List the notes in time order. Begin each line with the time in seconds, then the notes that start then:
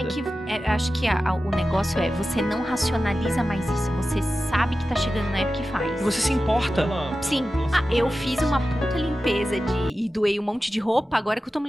Already playing: D#2 B3 F#4 B4
0.26 F#4
0.67 D#2 B3
1.10 D#2 F#4
1.53 E1 E3 D#4 D#5 G#5
1.96 B3 C#5
2.38 D#4 B4
2.81 E1 B3 A4
3.25 E3 B4
3.67 B1 B3 G#4
4.10 G#1 D#4
4.53 E1 B3
4.96 F#1 F#3 E4 A4 D#5
5.38 C#4 C#5
5.80 E4 B4
6.22 C#2 C#4 A4
6.68 F#3
7.11 C#4
7.54 C#2 E4
7.97 A1 C#4
8.38 B1 A3 B3 D#4 D#5
8.81 F#4 C#5
9.24 B3 B4
9.66 B1 F#4 A4